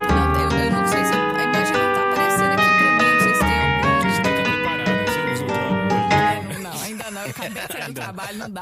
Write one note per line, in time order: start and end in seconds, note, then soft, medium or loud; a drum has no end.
0.00 0.29 G#3 medium
0.00 0.29 B3 medium
0.00 0.29 D#4 medium
0.00 0.12 G#4 medium
0.00 0.30 G#4 medium
0.09 0.67 D#2 loud
0.09 0.49 C#4 medium
0.09 0.50 G4 medium
0.09 high conga loud
0.29 muted nylon-string guitar stroke medium
0.29 high conga soft
0.29 low conga medium
0.50 0.70 G3 medium
0.50 0.91 A#3 medium
0.50 0.70 C#4 medium
0.50 0.70 G4 medium
0.50 0.70 A#4 medium
0.50 high conga soft
0.50 low conga medium
0.71 1.69 G#1 medium
0.71 0.91 D#3 medium
0.71 0.91 G3 medium
0.71 0.91 C#4 medium
0.71 0.94 G4 medium
0.71 0.90 G4 medium
0.71 high conga medium
0.91 1.12 G3 medium
0.91 1.12 C#4 medium
0.91 1.12 D#4 medium
0.91 1.11 G4 medium
0.91 1.33 G#4 loud
0.91 high conga medium
1.12 1.53 D#3 medium
1.12 1.52 G#3 medium
1.12 1.53 B3 medium
1.12 1.53 D#4 medium
1.12 1.54 G#4 medium
1.12 high conga soft
1.33 1.76 G#4 medium
1.33 high conga soft
1.53 1.94 G#3 medium
1.53 1.95 B3 medium
1.53 1.74 D#4 medium
1.53 1.95 D#4 medium
1.53 1.95 G#4 medium
1.53 high conga medium
1.74 2.33 G1 medium
1.74 2.15 B3 medium
1.74 2.16 G4 loud
1.95 muted nylon-string guitar stroke medium
1.95 high conga soft
2.15 2.35 D3 medium
2.15 2.36 G3 medium
2.15 2.36 B3 medium
2.15 2.56 D4 medium
2.15 2.36 G4 medium
2.15 2.36 G4 loud
2.15 high conga soft
2.36 3.35 G#1 medium
2.36 2.57 D3 medium
2.36 2.57 G3 medium
2.36 2.57 B3 medium
2.36 2.57 G4 loud
2.36 2.56 G4 medium
2.36 high conga medium
2.57 2.78 D3 medium
2.57 2.78 G3 medium
2.57 2.78 B3 medium
2.57 2.78 G4 medium
2.57 2.98 G#4 medium
2.57 2.96 D#5 loud
2.57 high conga medium
2.78 3.19 D#3 medium
2.78 3.18 G#3 medium
2.78 3.19 B3 medium
2.78 3.20 D#4 medium
2.78 3.20 G#4 medium
2.78 high conga soft
2.78 claves medium
2.99 3.40 B3 loud
2.99 3.43 D#5 loud
2.99 high conga soft
3.20 3.61 G#3 soft
3.20 3.61 B3 medium
3.20 3.61 D#4 medium
3.20 3.61 G#4 medium
3.20 high conga loud
3.41 3.99 D#2 loud
3.41 3.81 C#4 medium
3.41 3.85 A#4 loud
3.41 high conga loud
3.61 muted nylon-string guitar stroke medium
3.61 high conga soft
3.61 low conga medium
3.61 claves medium
3.82 4.02 G3 medium
3.82 4.23 A#3 medium
3.82 4.02 C#4 medium
3.82 4.02 G4 medium
3.82 4.03 C#5 medium
3.82 high conga soft
3.82 low conga medium
4.03 5.01 G#1 medium
4.03 4.23 D#3 medium
4.03 4.23 G3 medium
4.03 4.23 C#4 medium
4.03 4.22 G4 medium
4.03 4.23 A#4 loud
4.03 high conga medium
4.03 claves medium
4.23 4.44 G3 medium
4.23 4.44 C#4 medium
4.23 4.44 D#4 medium
4.23 4.43 G4 medium
4.23 4.63 B4 loud
4.23 high conga medium
4.44 4.85 D#3 medium
4.44 4.84 G#3 medium
4.44 4.85 B3 medium
4.44 4.85 D#4 medium
4.44 4.86 G#4 medium
4.65 5.10 B4 medium
4.65 high conga soft
4.65 claves medium
4.85 5.27 G#3 medium
4.85 5.27 B3 medium
4.85 5.06 D#4 medium
4.85 5.27 D#4 medium
4.85 5.27 G#4 medium
4.85 high conga medium
5.07 5.65 G1 loud
5.07 5.47 B3 medium
5.07 5.38 A#4 medium
5.27 muted nylon-string guitar stroke medium
5.27 high conga soft
5.27 claves medium
5.47 5.67 D3 medium
5.47 5.68 G3 medium
5.47 5.68 B3 medium
5.47 5.89 D4 medium
5.47 5.68 G4 medium
5.47 5.69 A#4 medium
5.47 high conga soft
5.68 6.06 G#1 medium
5.68 5.89 D3 medium
5.68 5.89 G3 medium
5.68 5.89 B3 medium
5.68 5.88 G4 medium
5.68 5.99 A#4 medium
5.68 high conga medium
5.89 6.10 D3 medium
5.89 6.10 G3 medium
5.89 6.10 B3 medium
5.89 6.10 G4 medium
5.89 6.10 G#4 medium
5.89 high conga medium
6.10 6.30 G#1 medium
6.10 6.27 G#2 medium
6.10 6.27 D#3 medium
6.10 6.30 G#3 medium
6.10 6.28 G#3 medium
6.10 6.28 B3 medium
6.10 6.30 D#4 medium
6.10 6.28 D#4 medium
6.10 6.31 G#4 medium
6.10 6.31 G#4 loud
6.10 6.28 G#4 medium
6.10 low conga loud
6.10 claves loud